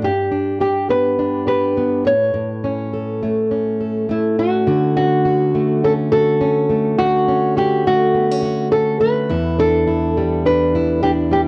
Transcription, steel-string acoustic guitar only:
0, 0, Header, 1, 2, 480
1, 0, Start_track
1, 0, Key_signature, 2, "major"
1, 0, Tempo, 578035
1, 30, Time_signature, 4, 2, 24, 8
1, 9526, End_track
2, 0, Start_track
2, 0, Title_t, "Steel-string acoustic guitar"
2, 0, Program_c, 0, 25
2, 0, Note_on_c, 0, 57, 56
2, 0, Note_on_c, 0, 62, 54
2, 0, Note_on_c, 0, 66, 60
2, 18, Note_on_c, 0, 43, 84
2, 84, Note_off_c, 0, 57, 0
2, 85, Note_off_c, 0, 62, 0
2, 88, Note_off_c, 0, 66, 0
2, 262, Note_on_c, 0, 62, 55
2, 502, Note_on_c, 0, 67, 60
2, 741, Note_on_c, 0, 59, 50
2, 977, Note_off_c, 0, 62, 0
2, 987, Note_on_c, 0, 62, 57
2, 1209, Note_off_c, 0, 67, 0
2, 1219, Note_on_c, 0, 67, 59
2, 1462, Note_off_c, 0, 59, 0
2, 1472, Note_on_c, 0, 59, 56
2, 1702, Note_on_c, 0, 45, 73
2, 1709, Note_off_c, 0, 43, 0
2, 1766, Note_off_c, 0, 67, 0
2, 1770, Note_off_c, 0, 62, 0
2, 1772, Note_off_c, 0, 59, 0
2, 1933, Note_off_c, 0, 45, 0
2, 1943, Note_on_c, 0, 45, 81
2, 2193, Note_on_c, 0, 61, 61
2, 2437, Note_on_c, 0, 69, 60
2, 2680, Note_on_c, 0, 57, 51
2, 2913, Note_off_c, 0, 61, 0
2, 2916, Note_on_c, 0, 61, 59
2, 3158, Note_off_c, 0, 69, 0
2, 3161, Note_on_c, 0, 69, 58
2, 3394, Note_off_c, 0, 57, 0
2, 3397, Note_on_c, 0, 57, 58
2, 3639, Note_off_c, 0, 61, 0
2, 3642, Note_on_c, 0, 61, 55
2, 3872, Note_off_c, 0, 45, 0
2, 3878, Note_on_c, 0, 50, 83
2, 3881, Note_off_c, 0, 69, 0
2, 3884, Note_on_c, 0, 66, 71
2, 4122, Note_off_c, 0, 61, 0
2, 4125, Note_on_c, 0, 61, 61
2, 4349, Note_off_c, 0, 66, 0
2, 4359, Note_on_c, 0, 66, 63
2, 4602, Note_off_c, 0, 57, 0
2, 4606, Note_on_c, 0, 57, 56
2, 4840, Note_off_c, 0, 61, 0
2, 4850, Note_on_c, 0, 61, 58
2, 5079, Note_off_c, 0, 66, 0
2, 5088, Note_on_c, 0, 66, 67
2, 5311, Note_off_c, 0, 61, 0
2, 5321, Note_on_c, 0, 61, 65
2, 5549, Note_off_c, 0, 57, 0
2, 5559, Note_on_c, 0, 57, 58
2, 5799, Note_off_c, 0, 66, 0
2, 5800, Note_off_c, 0, 50, 0
2, 5804, Note_on_c, 0, 50, 88
2, 5808, Note_on_c, 0, 66, 69
2, 6037, Note_off_c, 0, 61, 0
2, 6047, Note_on_c, 0, 61, 65
2, 6277, Note_off_c, 0, 66, 0
2, 6287, Note_on_c, 0, 66, 69
2, 6517, Note_off_c, 0, 57, 0
2, 6533, Note_on_c, 0, 57, 60
2, 6759, Note_off_c, 0, 61, 0
2, 6762, Note_on_c, 0, 59, 62
2, 6904, Note_off_c, 0, 59, 0
2, 6904, Note_on_c, 0, 61, 58
2, 6984, Note_off_c, 0, 66, 0
2, 6994, Note_on_c, 0, 66, 62
2, 7225, Note_off_c, 0, 61, 0
2, 7235, Note_on_c, 0, 61, 57
2, 7464, Note_off_c, 0, 57, 0
2, 7474, Note_on_c, 0, 57, 60
2, 7714, Note_off_c, 0, 66, 0
2, 7718, Note_on_c, 0, 40, 94
2, 7724, Note_on_c, 0, 64, 73
2, 7743, Note_off_c, 0, 50, 0
2, 7771, Note_off_c, 0, 57, 0
2, 7772, Note_off_c, 0, 61, 0
2, 7961, Note_on_c, 0, 62, 60
2, 8188, Note_off_c, 0, 64, 0
2, 8198, Note_on_c, 0, 64, 64
2, 8447, Note_on_c, 0, 55, 56
2, 8673, Note_off_c, 0, 62, 0
2, 8683, Note_on_c, 0, 62, 64
2, 8914, Note_off_c, 0, 64, 0
2, 8928, Note_on_c, 0, 64, 69
2, 9148, Note_off_c, 0, 62, 0
2, 9158, Note_on_c, 0, 62, 60
2, 9383, Note_off_c, 0, 55, 0
2, 9393, Note_on_c, 0, 55, 61
2, 9526, Note_off_c, 0, 40, 0
2, 9526, Note_off_c, 0, 55, 0
2, 9526, Note_off_c, 0, 62, 0
2, 9526, Note_off_c, 0, 64, 0
2, 9526, End_track
0, 0, End_of_file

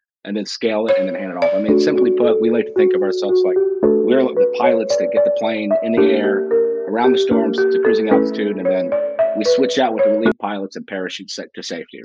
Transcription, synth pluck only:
0, 0, Header, 1, 2, 480
1, 0, Start_track
1, 0, Key_signature, 2, "major"
1, 0, Tempo, 535714
1, 1513, Time_signature, 4, 2, 24, 8
1, 9245, End_track
2, 0, Start_track
2, 0, Title_t, "Synth pluck"
2, 0, Program_c, 0, 84
2, 1508, Note_on_c, 0, 57, 65
2, 1511, Note_on_c, 0, 62, 61
2, 1514, Note_on_c, 0, 66, 59
2, 1517, Note_on_c, 0, 69, 73
2, 3395, Note_off_c, 0, 57, 0
2, 3396, Note_off_c, 0, 62, 0
2, 3398, Note_off_c, 0, 66, 0
2, 3399, Note_off_c, 0, 69, 0
2, 3428, Note_on_c, 0, 57, 66
2, 3431, Note_on_c, 0, 62, 61
2, 3434, Note_on_c, 0, 66, 62
2, 3437, Note_on_c, 0, 71, 72
2, 5315, Note_off_c, 0, 57, 0
2, 5316, Note_off_c, 0, 62, 0
2, 5318, Note_off_c, 0, 66, 0
2, 5319, Note_off_c, 0, 71, 0
2, 5349, Note_on_c, 0, 58, 66
2, 5352, Note_on_c, 0, 62, 64
2, 5355, Note_on_c, 0, 67, 60
2, 5358, Note_on_c, 0, 70, 76
2, 6527, Note_off_c, 0, 58, 0
2, 6528, Note_off_c, 0, 62, 0
2, 6530, Note_off_c, 0, 67, 0
2, 6531, Note_off_c, 0, 70, 0
2, 6551, Note_on_c, 0, 58, 51
2, 6552, Note_on_c, 0, 62, 46
2, 6554, Note_on_c, 0, 67, 46
2, 6555, Note_on_c, 0, 70, 53
2, 7269, Note_on_c, 0, 57, 66
2, 7271, Note_on_c, 0, 61, 61
2, 7272, Note_off_c, 0, 58, 0
2, 7272, Note_off_c, 0, 62, 0
2, 7273, Note_off_c, 0, 67, 0
2, 7274, Note_off_c, 0, 70, 0
2, 7274, Note_on_c, 0, 64, 63
2, 7277, Note_on_c, 0, 69, 75
2, 9155, Note_off_c, 0, 57, 0
2, 9156, Note_off_c, 0, 61, 0
2, 9158, Note_off_c, 0, 64, 0
2, 9159, Note_off_c, 0, 69, 0
2, 9188, Note_on_c, 0, 57, 66
2, 9191, Note_on_c, 0, 62, 60
2, 9194, Note_on_c, 0, 66, 62
2, 9197, Note_on_c, 0, 69, 75
2, 9245, Note_off_c, 0, 57, 0
2, 9245, Note_off_c, 0, 62, 0
2, 9245, Note_off_c, 0, 66, 0
2, 9245, Note_off_c, 0, 69, 0
2, 9245, End_track
0, 0, End_of_file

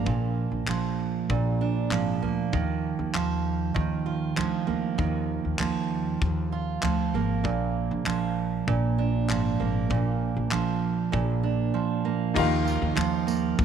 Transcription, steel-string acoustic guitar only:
0, 0, Header, 1, 2, 480
1, 0, Start_track
1, 0, Tempo, 614754
1, 54, Time_signature, 4, 2, 24, 8
1, 10651, End_track
2, 0, Start_track
2, 0, Title_t, "Steel-string acoustic guitar"
2, 0, Program_c, 0, 25
2, 0, Note_on_c, 0, 53, 64
2, 0, Note_on_c, 0, 58, 58
2, 0, Note_on_c, 0, 62, 53
2, 46, Note_on_c, 0, 46, 72
2, 533, Note_off_c, 0, 53, 0
2, 536, Note_on_c, 0, 53, 62
2, 1004, Note_off_c, 0, 46, 0
2, 1013, Note_on_c, 0, 46, 73
2, 1248, Note_off_c, 0, 62, 0
2, 1257, Note_on_c, 0, 62, 54
2, 1493, Note_off_c, 0, 53, 0
2, 1496, Note_on_c, 0, 53, 64
2, 1734, Note_off_c, 0, 58, 0
2, 1737, Note_on_c, 0, 58, 55
2, 1974, Note_on_c, 0, 51, 70
2, 2022, Note_off_c, 0, 46, 0
2, 2024, Note_off_c, 0, 62, 0
2, 2449, Note_off_c, 0, 53, 0
2, 2452, Note_on_c, 0, 53, 61
2, 2914, Note_off_c, 0, 51, 0
2, 2923, Note_on_c, 0, 51, 74
2, 3169, Note_on_c, 0, 65, 53
2, 3404, Note_off_c, 0, 53, 0
2, 3407, Note_on_c, 0, 53, 65
2, 3643, Note_off_c, 0, 58, 0
2, 3646, Note_on_c, 0, 58, 57
2, 3879, Note_off_c, 0, 51, 0
2, 3889, Note_on_c, 0, 51, 76
2, 4369, Note_off_c, 0, 53, 0
2, 4372, Note_on_c, 0, 53, 66
2, 4852, Note_off_c, 0, 51, 0
2, 5091, Note_off_c, 0, 65, 0
2, 5094, Note_on_c, 0, 65, 53
2, 5327, Note_off_c, 0, 53, 0
2, 5330, Note_on_c, 0, 53, 66
2, 5577, Note_off_c, 0, 58, 0
2, 5581, Note_on_c, 0, 58, 61
2, 5808, Note_on_c, 0, 46, 76
2, 6286, Note_off_c, 0, 53, 0
2, 6289, Note_on_c, 0, 53, 65
2, 6766, Note_off_c, 0, 46, 0
2, 6776, Note_on_c, 0, 46, 80
2, 7011, Note_off_c, 0, 65, 0
2, 7014, Note_on_c, 0, 62, 57
2, 7256, Note_off_c, 0, 53, 0
2, 7259, Note_on_c, 0, 53, 66
2, 7490, Note_off_c, 0, 58, 0
2, 7493, Note_on_c, 0, 58, 60
2, 7720, Note_off_c, 0, 46, 0
2, 7729, Note_on_c, 0, 46, 70
2, 8205, Note_off_c, 0, 53, 0
2, 8208, Note_on_c, 0, 53, 63
2, 8674, Note_off_c, 0, 46, 0
2, 8684, Note_on_c, 0, 46, 75
2, 8917, Note_off_c, 0, 62, 0
2, 8927, Note_on_c, 0, 62, 54
2, 9163, Note_off_c, 0, 53, 0
2, 9166, Note_on_c, 0, 53, 64
2, 9405, Note_off_c, 0, 58, 0
2, 9408, Note_on_c, 0, 58, 55
2, 9646, Note_on_c, 0, 51, 84
2, 9697, Note_off_c, 0, 46, 0
2, 9699, Note_off_c, 0, 62, 0
2, 9879, Note_on_c, 0, 65, 63
2, 10112, Note_off_c, 0, 53, 0
2, 10115, Note_on_c, 0, 53, 72
2, 10358, Note_off_c, 0, 58, 0
2, 10361, Note_on_c, 0, 58, 58
2, 10610, Note_off_c, 0, 51, 0
2, 10651, Note_off_c, 0, 53, 0
2, 10651, Note_off_c, 0, 58, 0
2, 10651, Note_off_c, 0, 65, 0
2, 10651, End_track
0, 0, End_of_file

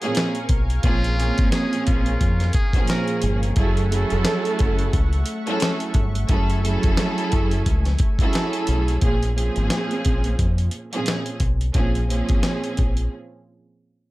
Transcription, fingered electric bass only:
0, 0, Header, 1, 2, 480
1, 0, Start_track
1, 0, Tempo, 681818
1, 591, Time_signature, 4, 2, 24, 8
1, 9931, End_track
2, 0, Start_track
2, 0, Title_t, "Fingered electric bass"
2, 0, Program_c, 0, 33
2, 351, Note_on_c, 0, 35, 94
2, 554, Note_off_c, 0, 35, 0
2, 593, Note_on_c, 0, 34, 110
2, 917, Note_off_c, 0, 34, 0
2, 979, Note_on_c, 0, 32, 94
2, 1058, Note_off_c, 0, 32, 0
2, 1323, Note_on_c, 0, 34, 92
2, 1521, Note_off_c, 0, 34, 0
2, 1557, Note_on_c, 0, 41, 100
2, 1757, Note_off_c, 0, 41, 0
2, 2276, Note_on_c, 0, 31, 93
2, 2477, Note_off_c, 0, 31, 0
2, 2514, Note_on_c, 0, 30, 115
2, 2837, Note_off_c, 0, 30, 0
2, 2900, Note_on_c, 0, 29, 96
2, 2979, Note_off_c, 0, 29, 0
2, 3244, Note_on_c, 0, 30, 99
2, 3441, Note_off_c, 0, 30, 0
2, 3476, Note_on_c, 0, 37, 88
2, 3677, Note_off_c, 0, 37, 0
2, 4189, Note_on_c, 0, 31, 96
2, 4393, Note_off_c, 0, 31, 0
2, 4433, Note_on_c, 0, 30, 114
2, 4757, Note_off_c, 0, 30, 0
2, 4817, Note_on_c, 0, 29, 90
2, 4897, Note_off_c, 0, 29, 0
2, 5162, Note_on_c, 0, 30, 98
2, 5360, Note_off_c, 0, 30, 0
2, 5396, Note_on_c, 0, 37, 96
2, 5597, Note_off_c, 0, 37, 0
2, 6114, Note_on_c, 0, 35, 94
2, 6316, Note_off_c, 0, 35, 0
2, 6353, Note_on_c, 0, 34, 98
2, 6677, Note_off_c, 0, 34, 0
2, 6738, Note_on_c, 0, 32, 89
2, 6818, Note_off_c, 0, 32, 0
2, 7083, Note_on_c, 0, 34, 91
2, 7281, Note_off_c, 0, 34, 0
2, 7317, Note_on_c, 0, 41, 87
2, 7517, Note_off_c, 0, 41, 0
2, 8030, Note_on_c, 0, 35, 89
2, 8233, Note_off_c, 0, 35, 0
2, 8273, Note_on_c, 0, 34, 104
2, 8597, Note_off_c, 0, 34, 0
2, 8659, Note_on_c, 0, 32, 87
2, 8738, Note_off_c, 0, 32, 0
2, 9003, Note_on_c, 0, 34, 87
2, 9201, Note_off_c, 0, 34, 0
2, 9931, End_track
0, 0, End_of_file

